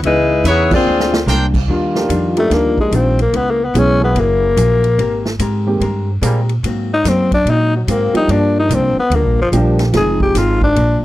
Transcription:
0.03 C#2 C#3 E3 G#3 B3 D#4 E4 B4, ride
0.44 E2 C#3 E3 B3 D#4 E4 G#4 B4 C#5 E5, hi-hat pedal, ride
0.48 B3 C#5
0.71 F3 A#3 C4 D4 F4 G#4 D5, kick, crash
0.85 D2 A#2 G#3 C4 D4
1.00 snare
1.14 snare
1.26 C2 A#2 G#3 C4 D4 A#4 C5 G5, snare, hi-hat pedal
1.54 kick, crash
1.68 D#2 D#3 G3 D4 F4
1.95 F3 A#3 D4 D#4 G4, snare
2.09 F2 D#3 G3 D4 F4, hi-hat pedal, ride
2.37 F3 A3 A#3 D4 D#4 G4, ride
2.50 D2 D#3 G3 A#3 D4 F4, snare, ride
2.78 G#3, kick
2.91 A#1 D#3 G3 D4 F4, hi-hat pedal, ride
2.96 C4
3.19 A#3, ride
3.32 C#2 C#3 G#3 B3 E4, ride
3.37 B3
3.51 A#3
3.65 B3
3.74 B1 C#3 E3 G#3 B3 C#4 E4 G#4, hi-hat pedal, ride
3.79 C#4
4.00 F#3 A#3 E4 G#4
4.04 B3
4.15 F#1 F#3 A#3 E4 G#4, ride
4.20 A#3
4.57 A#1 F#3 A#3 E4 G#4, hi-hat pedal, ride
4.84 ride
4.97 G#1 G#3 C4 G4 A#4, ride
5.25 snare
5.39 G#2 G#3 C4 G4 A#4, hi-hat pedal, ride
5.67 D#3 G#3 A#3 C4 G4
5.80 G2 G#3 C4 G4 A#4, ride
6.21 A#2 G3 G#3 A#3 C4 G4 G#4 A#4, hi-hat pedal, ride
6.49 ride
6.63 G#2 F#3 A#3 C4, ride
6.94 D#4
7.04 F#2 G#2 F#3 A#3 C4, snare, hi-hat pedal, ride
7.09 C4
7.32 D4, kick, ride
7.45 G#2 A#2 F#3 A#3, ride
7.49 C4 D#4
7.76 F#3
7.87 G#2 F#3 A#3 C4, hi-hat pedal, ride
8.14 F3 G3 A#3 D4 D#4 G4, muted upright bass stroke, ride
8.28 G2 F3 A#3 D4, ride
8.59 D#4
8.69 C2 G2 F3 A#3 D4, hi-hat pedal, ride
8.75 C4
8.96 B3, muted upright bass stroke
9.10 D2 G2 F3 A#3, ride
9.14 A#3 D4
9.24 A#1
9.38 G1 F3
9.52 A#1 G2 F3 G3 A#3 D4 G4, hi-hat pedal, ride
9.79 snare, ride
9.93 F1 F2 D#3 F3 G#3 C4 D#4 G#4, snare, ride
9.97 G#4
10.20 G4, kick
10.35 G#1 F2 D#3 G#3 C4 F4, snare, hi-hat pedal, ride
10.61 D4, kick
10.76 A#1 A#2 F3 G#3 D4, ride

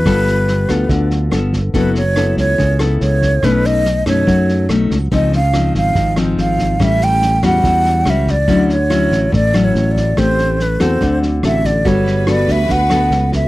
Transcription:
Already playing: B4
0.05 G1 G3 B3 F4 A4, kick, cross-stick, snare
0.27 snare
0.48 snare
0.68 D2 B3 F4 A4, kick, cross-stick, snare
0.89 D2 D3, kick, snare
1.10 snare
1.31 G1 B3 F4 A4, cross-stick, snare
1.53 kick, snare
1.74 F#1 F#3 B3 E4 A4 B4, kick, snare
1.95 C#5, snare
2.16 B3 E4 A4, cross-stick, snare
2.37 C#2 C#5, kick, snare
2.58 C#2 C#3, kick, snare
2.79 B3 E4 A4, cross-stick, snare
3.01 C#2 C#5, snare
3.22 kick, snare
3.43 B1 B2 A3 C#4 D#4 B4, kick, cross-stick, snare
3.64 D#5, snare
3.85 snare
4.06 F#2 A3 C#4 D#4 C#5, kick, cross-stick, snare
4.27 F#2 F#3, kick, snare
4.48 snare
4.69 B1 A3 C#4 D#4, cross-stick, snare
4.91 C#2, kick, snare
5.12 C#2 C#3 F3 C4 D#4 D#5, kick, snare
5.33 F5, snare
5.53 F3 C4 D#4, cross-stick, snare
5.75 G#1 F5, kick, snare
5.95 G#1 G#2, kick, snare
6.16 F3 C4 D#4, cross-stick, snare
6.37 G#1 F5, snare
6.59 kick, snare
6.79 A1 A2 G3 C#4 E5, kick, cross-stick, snare
7.01 G5, snare
7.22 snare
7.43 E2 G3 C#4 F#4 F#5, kick, cross-stick, snare
7.64 E2 E3, kick, snare
7.85 snare
8.05 C#2 G3 C#4 F#4, cross-stick, snare
8.10 E5
8.27 D5, kick, snare
8.47 D2 D3 F#3 C#4 E4, kick, snare
8.69 C#5, snare
8.90 F#3 C#4 E4, cross-stick, snare
9.11 A1, kick, snare
9.32 A1 A2 D5, kick, snare
9.54 F#3 C#4 E4, cross-stick, snare
9.64 C#5
9.75 A1, snare
9.92 D5
9.96 kick, snare
10.17 A1 A3 C4 G4 C5, kick, cross-stick, snare
10.38 snare
10.60 B4, snare
10.80 E2 C4 F#4 A4 C5, kick, cross-stick, snare
11.01 D2 D3, kick, snare
11.22 snare
11.43 A1 C4 F#4 A4 E5, cross-stick, snare
11.64 D5, kick, snare
11.85 G1 G3 A3 B3 F#4 A4 B4 C#5, kick, snare
12.07 snare
12.27 B3 F#4 A4 D5, cross-stick, snare
12.48 D2 E5, kick, snare
12.69 D2 F#5, kick, snare
12.90 B3 F#4 A4, cross-stick, snare
13.11 C#2, snare
13.32 E5, kick, snare

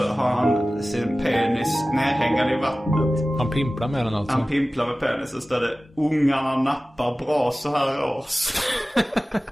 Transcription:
Already playing: G#2 D#3 G4 D#5
0.43 D#4 G#4 F5
1.04 C4
1.33 A#4 G5
1.62 D#3 G#5
1.74 A#5
1.87 G#5
1.96 A#5
2.08 G#5
2.20 A#5
2.30 D#4 C5 G#5
2.86 G#1 D#2
2.93 G#3 D#4 C6
2.99 G4 C5

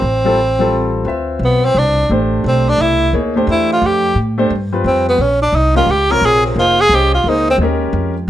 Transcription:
Already playing: C4
0.02 A1
0.25 G3 C4 F4 A4
0.59 G3 C4 F4 A4
1.05 D2 C4 F4 B4 E5
1.39 B1
1.44 B3
1.65 C4
1.75 C2 D4
2.09 A1 A3 D4 G4 C5
2.44 B1 C4
2.69 D4
2.78 C2 E4
3.13 D2 A#3 D#4 G#4 C#5
3.36 A3 D4 G4 C5
3.47 E2 E4
3.72 F4
3.82 F2
3.86 G4
4.15 A2
4.38 A3 D4 G4 C5
4.50 G2
4.73 G3 C4 F4 B4
4.84 F2 C4
5.08 B3
5.18 A#1 C#4
5.42 D4
5.52 C2 D#4
5.75 G#3 C#4 F4 G4 A#4
5.87 C#2 G4
6.10 C3 F4 A#4 C#5
6.21 A#1
6.26 G#4
6.46 C4
6.56 F1 A#3 D#4 F4 G#4 C5
6.80 G#4
6.89 C2 C#4 G4 C5
6.94 G4 D#5
7.14 F4
7.24 C#2 A#3 D#4 G#4
7.29 D#4 C5
7.50 C4
7.58 D#2 G#3
7.62 C#4 G4 A#4
7.93 F2

